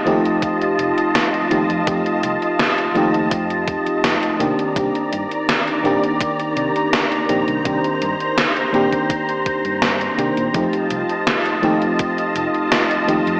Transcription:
Already playing: fm electric piano F3 A3 C4 D#4 G4, string machine F4 D#5 A5
0.05 fingered electric bass D#2, fm electric piano F3 A3 C4 D#4 G4, closed hi-hat
0.26 closed hi-hat
0.42 kick, closed hi-hat
0.62 closed hi-hat
0.79 fingered electric bass F1, closed hi-hat
0.98 closed hi-hat
1.15 snare, closed hi-hat
1.34 closed hi-hat
1.50 fingered electric bass D#2, fm electric piano F3 A3 C4 D#4 G4, closed hi-hat
1.70 fingered electric bass F2, closed hi-hat
1.85 fingered electric bass F2, fm electric piano F3 A3 C4 D#4 G4, kick, closed hi-hat
2.06 closed hi-hat
2.23 fingered electric bass C2, closed hi-hat
2.42 closed hi-hat
2.59 snare, closed hi-hat
2.78 closed hi-hat
2.94 fingered electric bass D#2, fm electric piano F3 A3 C4 D#4 G4, closed hi-hat
3.14 closed hi-hat
3.31 fingered electric bass F2, kick, closed hi-hat
3.50 closed hi-hat
3.68 kick, closed hi-hat
3.86 muted fingered electric bass stroke, closed hi-hat
4.04 fingered electric bass F2, snare, closed hi-hat
4.23 closed hi-hat
4.39 fingered electric bass C3, fm electric piano D#3 A#3 C4 D4 G4, string machine D#3 D5 A#5, closed hi-hat
4.59 closed hi-hat
4.75 fingered electric bass C2, fm electric piano D#3 A#3 C4 D4 G4, kick, closed hi-hat
4.95 closed hi-hat
5.12 fingered electric bass G2, closed hi-hat
5.31 closed hi-hat
5.49 snare, closed hi-hat
5.68 closed hi-hat
5.83 fingered electric bass A#2, fm electric piano D#3 A#3 C4 D4 G4, closed hi-hat
6.04 closed hi-hat
6.21 kick, closed hi-hat
6.40 closed hi-hat
6.57 fingered electric bass C3, closed hi-hat
6.76 closed hi-hat
6.93 snare, closed hi-hat
7.12 closed hi-hat
7.28 fingered electric bass A#1, fm electric piano D#3 A#3 C4 D4 G4, string machine C5, closed hi-hat
7.48 fingered electric bass C2, closed hi-hat
7.64 fingered electric bass C2, fm electric piano D#3 A#3 C4 D4 G4, kick, closed hi-hat
7.84 closed hi-hat
8.02 fingered electric bass G2, closed hi-hat
8.20 closed hi-hat
8.38 snare, closed hi-hat
8.57 closed hi-hat
8.72 fingered electric bass A#2, fm electric piano D#3 A#3 C4 D4 G4, closed hi-hat
8.93 kick, closed hi-hat
9.10 kick, closed hi-hat
9.29 closed hi-hat
9.46 kick, closed hi-hat
9.65 fingered electric bass G2, closed hi-hat
9.82 snare, closed hi-hat
10.01 closed hi-hat
10.17 fingered electric bass C3, fm electric piano D#3 A#3 C4 D4 G4, closed hi-hat
10.37 fingered electric bass A#2, closed hi-hat
10.54 fingered electric bass F2, fm electric piano F3 A3 C4 D#4 G4, string machine F4 D#5 A5, kick, closed hi-hat
10.73 closed hi-hat
10.91 fingered electric bass C2, closed hi-hat
11.10 closed hi-hat
11.27 snare, closed hi-hat
11.46 closed hi-hat
11.62 fingered electric bass D#2, fm electric piano F3 A3 C4 D#4 G4, closed hi-hat
11.82 closed hi-hat
11.99 kick, closed hi-hat
12.18 closed hi-hat
12.35 fingered electric bass F1, closed hi-hat
12.55 closed hi-hat
12.72 snare, closed hi-hat
12.91 closed hi-hat
13.07 fingered electric bass D#2, fm electric piano F3 A3 C4 D#4 G4, closed hi-hat
13.27 fingered electric bass F2, closed hi-hat

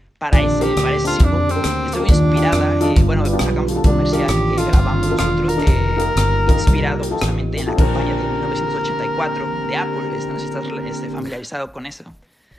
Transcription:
0.32 fingered electric bass A#1, upright piano A#2, tonewheel organ D3 A#3 C4 G4, tenor saxophone D4, kick, closed hi-hat
0.60 upright piano C4 D4 G4 A#4, tenor saxophone G4, cross-stick, closed hi-hat
0.76 fingered electric bass D2, cross-stick, closed hi-hat
1.04 upright piano C4 D4 G4 A4, tenor saxophone F4, closed hi-hat
1.20 fingered electric bass F2, kick, closed hi-hat
1.24 tenor saxophone D4
1.48 tenor saxophone C4, upright piano G4 A4, closed hi-hat
1.55 upright piano C4 D4 G4 A#4
1.64 fingered electric bass D2, cross-stick, closed hi-hat
1.91 tenor saxophone A#3, upright piano G4 A4, closed hi-hat
1.99 upright piano C4 D4 G4 A#4
2.09 fingered electric bass D#2, upright piano D#3, tonewheel organ D#3 G3 D4 F4, tenor saxophone D4, kick, closed hi-hat
2.35 upright piano D4 D#4 F4 G4, closed hi-hat
2.52 fingered electric bass F2, cross-stick, closed hi-hat
2.80 upright piano D4 D#4 F4 A4, closed hi-hat
2.96 fingered electric bass G1, upright piano G2, tonewheel organ D3 G3 B3 F4, kick, closed hi-hat
3.23 upright piano F4 G4, closed hi-hat
3.27 tonewheel organ B4 D5
3.33 upright piano B3 D4 F4 G4
3.39 fingered electric bass B1, tonewheel organ G4 B4, cross-stick, closed hi-hat
3.68 upright piano F4 A4, tonewheel organ G4, closed hi-hat
3.75 upright piano B3 D4 F4 A4
3.84 fingered electric bass C2, upright piano C3, tonewheel organ D#3 A#3 D4 F4, tenor saxophone D4, kick, closed hi-hat
4.12 upright piano D4 D#4 F4 A#4, tenor saxophone G4, cross-stick, closed hi-hat
4.28 fingered electric bass A1, cross-stick, closed hi-hat
4.57 upright piano D4 D#4 F4 A4, tenor saxophone F4, closed hi-hat
4.73 fingered electric bass G1, kick, closed hi-hat
5.02 upright piano F4 A4, closed hi-hat
5.10 upright piano D4 D#4 F4 A#4
5.19 fingered electric bass E1, tenor saxophone F4, cross-stick, closed hi-hat
5.48 upright piano F4 A#4, tenor saxophone A#4, closed hi-hat
5.57 upright piano D4 D#4 F4 A#4, cross-stick
5.67 fingered electric bass F1, tonewheel organ F3 A#3 D#4 G4, kick, closed hi-hat
5.97 upright piano D#4 F4 G4 A#4, cross-stick, closed hi-hat
6.16 fingered electric bass G1, cross-stick, closed hi-hat
6.47 upright piano D#4 F4 G4 A#4, kick, closed hi-hat
6.67 fingered electric bass C2, kick, closed hi-hat
7.01 upright piano G4 A#4, closed hi-hat
7.10 upright piano D#4 F4 G4 A4
7.21 fingered electric bass A1, cross-stick, closed hi-hat
7.56 upright piano G4 A#4, closed hi-hat
7.67 upright piano D#4 F4 G4 A4
7.76 upright piano A#1 C4 D4 G4, fingered electric bass A#1, tonewheel organ D3 A#3 C4 G4, tenor saxophone A#4, kick, crash
7.80 upright piano A#4

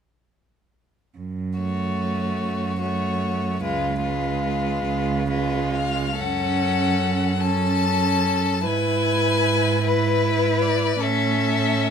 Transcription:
1.18 cello F#2
1.59 viola A3, violin F#4 C#5
2.41 cello F#2
2.81 viola A3, violin F#4 C#5
3.62 cello C#2, viola G#3, violin F4 B4
4.01 viola G#3, violin F4 B4
4.86 cello C#2
5.28 viola G#3, violin F4 B4
5.76 violin F5
6.18 cello F#2, viola C#4, violin A4 F#5
7.41 viola C#4, violin A4 A5
8.66 cello G#2, viola E4, violin B4 G#5
9.84 viola E4, violin B4
10.62 violin D5
11.00 cello A2, viola C#4, violin A4 E5

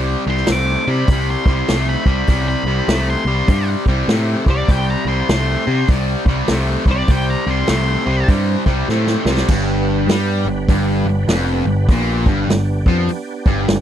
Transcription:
Already playing: picked electric bass C2, distorted electric guitar C3 G3, tonewheel organ C4 E4 G4 C5
0.27 picked electric bass C2, distorted electric guitar C3 G3, lead electric guitar C6
0.37 snare
0.46 picked electric bass C2, distorted electric guitar C3 A3, snare, open hi-hat
0.52 lead electric guitar D6
0.87 distorted electric guitar C3 G3, picked electric bass C3, lead electric guitar B5
1.08 picked electric bass C2, distorted electric guitar C3, kick, open hi-hat
1.12 distorted electric guitar G3
1.30 lead electric guitar C6
1.46 picked electric bass C2, distorted electric guitar C3 G3, kick
1.68 picked electric bass C2, distorted electric guitar C3 A3, snare, open hi-hat
1.89 lead electric guitar B5
2.06 picked electric bass C2, distorted electric guitar C3 G3, kick
2.27 picked electric bass C2, distorted electric guitar C3 G3, tonewheel organ C#4 F4 G#4, kick, open hi-hat
2.48 tonewheel organ C4 E4 G4, lead electric guitar B5
2.64 picked electric bass C2, distorted electric guitar C3 G3
2.88 picked electric bass C2, distorted electric guitar C3 A3, snare, open hi-hat
3.10 lead electric guitar C6
3.25 picked electric bass C2, distorted electric guitar C3 G3
3.48 picked electric bass G2, distorted electric guitar C3 G3, kick, open hi-hat
3.86 picked electric bass C2, distorted electric guitar C3 G3, kick
4.08 picked electric bass A2, distorted electric guitar C3 A3, snare, open hi-hat
4.46 picked electric bass C2, distorted electric guitar C3 G3, kick
4.50 lead electric guitar D5
4.67 picked electric bass C2, distorted electric guitar C3 G3, tonewheel organ C4 E4 G4 C5, kick, open hi-hat
4.71 lead electric guitar G5
4.90 lead electric guitar A#5
5.05 picked electric bass C2, distorted electric guitar C3 G3, lead electric guitar C6
5.29 picked electric bass C2, distorted electric guitar C3 A3, lead electric guitar C6, snare, open hi-hat
5.67 distorted electric guitar C3 G3, picked electric bass C3
5.88 picked electric bass C2, distorted electric guitar C3 G3, kick, open hi-hat
6.25 picked electric bass C2, distorted electric guitar C3 G3, kick
6.48 picked electric bass C2, distorted electric guitar C3 A3, snare, open hi-hat
6.86 picked electric bass C2, distorted electric guitar C3 G3, kick
6.91 lead electric guitar D5
7.08 picked electric bass C2, distorted electric guitar C3 G3, tonewheel organ C4 E4 G4 C5, lead electric guitar G5, kick, open hi-hat
7.30 lead electric guitar A#5
7.46 picked electric bass C2, distorted electric guitar C3 G3
7.51 lead electric guitar C6
7.67 picked electric bass C2, distorted electric guitar C3 A3, lead electric guitar C6, snare, open hi-hat
8.06 picked electric bass C2, distorted electric guitar C3 G3
8.28 picked electric bass G2, distorted electric guitar C3 G3, kick, open hi-hat
8.66 picked electric bass C2, distorted electric guitar C3 G3, kick
8.88 picked electric bass A2, distorted electric guitar C3 A3, snare
9.07 snare
9.25 picked electric bass C2, distorted electric guitar C3 G3, snare
9.37 snare
9.48 picked electric bass G1, distorted electric guitar G2, tonewheel organ B3 D4 G4 B4, kick, crash
10.07 picked electric bass G2, distorted electric guitar G3, snare, open hi-hat
10.45 picked electric bass G1, distorted electric guitar G2
10.69 picked electric bass G1, distorted electric guitar G2, kick, open hi-hat
11.04 picked electric bass G1
11.09 distorted electric guitar G2
11.28 picked electric bass F1, distorted electric guitar F2, snare, open hi-hat
11.65 picked electric bass G1, distorted electric guitar G2
11.88 picked electric bass A#1, distorted electric guitar A#2, tonewheel organ B3 D4 G4, kick, open hi-hat
12.26 picked electric bass G1, distorted electric guitar G2, kick
12.47 picked electric bass G1, distorted electric guitar G2, snare, open hi-hat
12.86 picked electric bass F2, distorted electric guitar F3, kick
13.08 muted picked electric bass stroke, muted distorted electric guitar stroke, open hi-hat
13.46 picked electric bass G1, distorted electric guitar G2, kick
13.68 picked electric bass G1, distorted electric guitar G2, snare, open hi-hat

